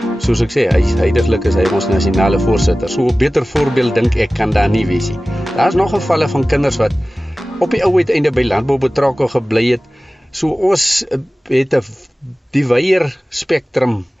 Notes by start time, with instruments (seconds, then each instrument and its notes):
0.01 analog polysynth G3 A#3 D4 F4, closed hi-hat
0.23 slap bass A#1, closed hi-hat
0.49 closed hi-hat
0.71 slap bass D#2, analog polysynth G3 A#3 D4 F4, kick, closed hi-hat
0.97 closed hi-hat
1.19 closed hi-hat
1.44 slap bass D#2, analog polysynth G3 A#3 D4 F4, closed hi-hat
1.66 clap, closed hi-hat
1.92 slap bass D#2, closed hi-hat
2.13 slap bass A#1, analog polysynth G3 A#3 D4 F4, closed hi-hat
2.40 closed hi-hat
2.62 kick, closed hi-hat
2.87 analog polysynth G3 A#3 D4 F4, closed hi-hat
3.09 kick, closed hi-hat
3.35 closed hi-hat
3.56 analog polysynth G3 A#3 D4 A#4, clap, closed hi-hat
3.82 analog polysynth G3 A#3 D4 F4, clap, closed hi-hat
4.04 slap bass G#2, kick, closed hi-hat
4.30 slap bass G#1, closed hi-hat
4.52 slap bass G#1, analog polysynth F#3 A#3 C4 F4, kick, closed hi-hat
4.78 closed hi-hat
5.00 closed hi-hat
5.25 slap bass G#1, analog polysynth F#3 A#3 C4 F4, closed hi-hat
5.48 clap, closed hi-hat
5.73 slap bass G#1, closed hi-hat
5.94 slap bass G#2, analog polysynth F#3 A#3 C4 F4, closed hi-hat
6.21 closed hi-hat
6.43 kick, closed hi-hat
6.68 slap bass G#1, analog polysynth F#3 A#3 C4 F4, closed hi-hat
6.91 kick, closed hi-hat
7.16 slap bass D#2, closed hi-hat
7.37 analog polysynth F#3 A#3 C4 G#4, clap, closed hi-hat
7.63 analog polysynth F#3 A#3 C4 F4, closed hi-hat
7.86 slap bass G#2, closed hi-hat
8.12 closed hi-hat
8.32 slap bass C#2, analog polysynth G#3 A#3 D#4 F4, kick, closed hi-hat
8.59 closed hi-hat
8.81 closed hi-hat
9.05 slap bass C#2, analog polysynth G#3 A#3 D#4 F4, closed hi-hat
9.29 clap, closed hi-hat
9.54 slap bass C#2, closed hi-hat
9.75 slap bass C#3, analog polysynth G#3 A#3 D#4 F4, closed hi-hat
10.02 kick, closed hi-hat
10.24 kick, closed hi-hat
10.49 slap bass F2, analog polysynth G#3 A#3 D#4 F4, closed hi-hat
10.72 kick, closed hi-hat
10.97 closed hi-hat
11.18 analog polysynth G#3 A#3 D#4 F4, clap, closed hi-hat
11.45 slap bass C#2, clap, closed hi-hat
11.67 kick, closed hi-hat
11.92 slap bass A#1, closed hi-hat